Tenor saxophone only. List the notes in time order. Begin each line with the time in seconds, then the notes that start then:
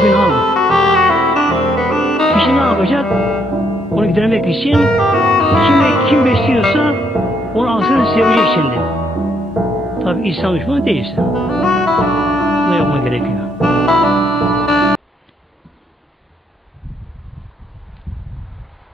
Already playing: C5
0.15 B4
0.30 A4
0.56 F#4
0.70 G4
0.95 F#4
1.09 E4
1.35 D4
1.51 C4
1.77 B3
1.92 D4
2.19 D#4
2.34 E4
2.46 B3
2.61 G3
2.75 E3
3.01 G3
4.74 A#4
4.99 G4
5.13 F#4
5.40 D#4
5.55 E4
5.81 D4
5.96 C4
6.23 B3
6.36 A#3
6.63 G3
7.81 F#4
7.96 D#4
8.22 F#4
8.37 D#4
11.34 B3
11.49 D4
11.63 F#4
11.87 E4
12.02 D4
13.62 D4
13.87 E4
14.04 D4
14.68 D4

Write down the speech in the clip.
günahı bu. Kişi ne yapacak? Onu gidermek için kime kim besliyorsa onu aslında sevecek şimdi. Tabi İslam düşmanı değilse. Bunu yapma gerekiyor.